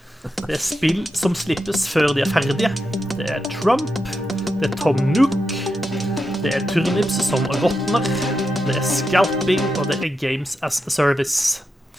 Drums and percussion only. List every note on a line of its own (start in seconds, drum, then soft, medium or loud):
0.38 kick loud
0.38 closed hi-hat medium
0.55 closed hi-hat medium
0.72 closed hi-hat medium
0.89 kick medium
0.89 closed hi-hat medium
1.06 closed hi-hat medium
1.14 closed hi-hat soft
1.23 kick loud
1.23 closed hi-hat medium
1.40 closed hi-hat medium
1.57 kick loud
1.57 closed hi-hat medium
1.66 closed hi-hat soft
1.74 kick loud
1.74 closed hi-hat medium
1.91 closed hi-hat medium
2.00 kick loud
2.08 closed hi-hat medium
2.25 closed hi-hat medium
2.42 closed hi-hat medium
2.51 closed hi-hat soft
2.59 closed hi-hat medium
2.76 closed hi-hat medium
2.93 closed hi-hat medium
3.02 closed hi-hat soft
3.10 kick loud
3.10 closed hi-hat medium
3.27 closed hi-hat medium
3.45 closed hi-hat medium
3.62 kick medium
3.62 closed hi-hat medium
3.79 closed hi-hat medium
3.87 closed hi-hat soft
3.96 kick loud
3.96 closed hi-hat medium
4.13 closed hi-hat medium
4.30 kick loud
4.30 closed hi-hat medium
4.38 closed hi-hat soft
4.47 kick loud
4.47 closed hi-hat medium
4.64 closed hi-hat medium
4.72 kick loud
4.81 closed hi-hat medium
4.98 closed hi-hat medium
5.15 closed hi-hat medium
5.24 closed hi-hat soft
5.32 closed hi-hat medium
5.49 closed hi-hat medium
5.66 closed hi-hat medium
5.75 closed hi-hat soft
5.83 kick loud
5.83 closed hi-hat medium
5.91 snare soft
6.00 closed hi-hat medium
6.17 snare loud
6.17 closed hi-hat medium
6.26 snare soft
6.34 kick medium
6.34 closed hi-hat medium
6.43 closed hi-hat soft
6.51 closed hi-hat medium
6.60 closed hi-hat soft
6.68 kick loud
6.68 closed hi-hat medium
6.85 snare loud
6.85 closed hi-hat medium
7.02 kick loud
7.02 closed hi-hat medium
7.11 closed hi-hat soft
7.20 kick loud
7.20 closed hi-hat medium
7.29 snare soft
7.36 closed hi-hat medium
7.45 kick loud
7.52 closed hi-hat medium
7.54 snare loud
7.54 closed hi-hat medium
7.71 closed hi-hat medium
7.79 closed hi-hat soft
7.88 closed hi-hat medium
7.96 closed hi-hat soft
8.05 closed hi-hat medium
8.14 snare soft
8.22 snare loud
8.22 closed hi-hat medium
8.38 snare medium
8.38 closed hi-hat medium
8.47 closed hi-hat soft
8.56 kick loud
8.56 closed hi-hat medium
8.65 snare medium
8.73 closed hi-hat medium
8.90 snare loud
8.90 closed hi-hat medium
8.98 snare soft
9.07 kick medium
9.07 closed hi-hat medium
9.15 closed hi-hat soft
9.24 closed hi-hat medium
9.33 closed hi-hat soft
9.41 kick loud
9.41 closed hi-hat medium
9.57 snare loud
9.57 closed hi-hat medium
9.75 kick loud
9.75 closed hi-hat medium
9.84 closed hi-hat soft
9.92 kick loud
9.92 closed hi-hat medium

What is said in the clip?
Det er spill som slippes før de er ferdige. Det er Trump. Det er Tom Nook. Det er turnips som råtner. Det er scalping, og det er Games as a Service.